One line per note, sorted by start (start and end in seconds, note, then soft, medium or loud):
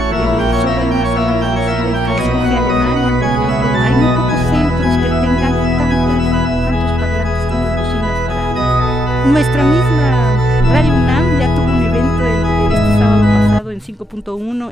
0.00 0.10 C#5 medium
0.12 2.16 A#1 medium
0.12 2.16 A#2 medium
0.12 0.24 E5 medium
0.26 0.37 E4 medium
0.39 0.50 G5 medium
0.52 0.63 C#5 medium
0.66 0.81 A#3 medium
0.66 0.77 E5 medium
0.78 0.89 E4 medium
0.91 1.02 G5 medium
1.04 1.15 C#5 medium
1.16 1.31 A#3 medium
1.16 1.28 E5 medium
1.28 1.40 E4 medium
1.42 1.54 G5 medium
1.56 1.67 C#5 medium
1.67 1.83 A#3 medium
1.67 1.79 E5 medium
1.81 1.92 E4 medium
1.94 2.05 G5 medium
2.07 2.18 C#5 medium
2.18 3.20 B1 medium
2.18 3.20 B2 medium
2.18 2.31 D#5 medium
2.32 2.44 D#4 medium
2.36 2.52 B3 medium
2.44 2.56 F#5 medium
2.56 2.69 B4 medium
2.69 2.86 F#3 medium
2.69 2.82 D#5 medium
2.82 2.94 D#4 medium
2.86 3.03 B3 medium
2.96 3.08 F#5 medium
3.08 3.20 B4 medium
3.22 3.74 C#2 medium
3.22 3.74 C#3 medium
3.22 3.35 G#5 medium
3.35 3.48 G#4 medium
3.40 3.56 B3 medium
3.48 3.61 E5 medium
3.62 3.74 B4 medium
3.74 4.28 B1 medium
3.74 4.28 B2 medium
3.74 3.87 A5 medium
3.88 4.01 A4 medium
3.92 4.09 B3 medium
4.01 4.14 D#5 medium
4.16 4.28 B4 medium
4.29 6.41 E1 medium
4.29 6.42 E2 medium
4.29 4.42 G#5 medium
4.41 4.54 G#4 medium
4.47 4.64 B3 medium
4.54 4.68 E5 medium
4.68 4.82 B4 medium
4.82 5.00 B2 medium
4.82 4.95 G#5 medium
4.97 5.09 G#4 medium
5.01 5.18 B3 medium
5.11 5.23 E5 medium
5.26 5.38 B4 medium
5.37 5.54 B2 medium
5.37 5.50 G#5 medium
5.51 5.63 G#4 medium
5.56 5.72 B3 medium
5.64 5.77 E5 medium
5.78 5.90 B4 medium
5.91 6.07 B2 medium
5.91 6.03 G#5 medium
6.04 6.17 G#4 medium
6.08 6.25 B3 medium
6.19 6.31 E5 medium
6.33 6.44 B4 medium
6.44 8.50 E1 medium
6.44 8.50 E2 medium
6.44 6.69 E5 medium
6.73 6.96 G#4 medium
6.98 7.22 B4 medium
7.25 7.48 G#4 medium
7.50 7.63 B2 medium
7.50 7.74 E5 medium
7.77 8.00 G#4 medium
8.03 8.26 B4 medium
8.30 8.51 G#4 medium
8.56 10.59 B1 medium
8.56 10.59 B2 medium
8.56 8.79 D#5 medium
8.80 9.04 A4 medium
9.06 9.30 B4 medium
9.32 9.56 A4 medium
9.58 9.70 F#3 medium
9.58 9.82 D#5 medium
9.84 10.08 A4 medium
10.12 10.34 B4 medium
10.38 10.59 A4 medium
10.64 12.67 E1 medium
10.64 12.67 E2 medium
10.64 10.87 E5 medium
10.89 11.12 G#4 medium
11.15 11.38 B4 medium
11.41 11.64 G#4 medium
11.67 11.79 B2 medium
11.67 11.90 E5 medium
11.93 12.16 G#4 medium
12.19 12.42 B4 medium
12.44 12.66 G#4 medium
12.70 13.59 G#1 medium
12.70 13.59 G#2 medium
12.70 12.93 E5 loud
12.97 13.19 G#4 medium
13.23 13.45 B4 medium
13.48 13.59 G#4 medium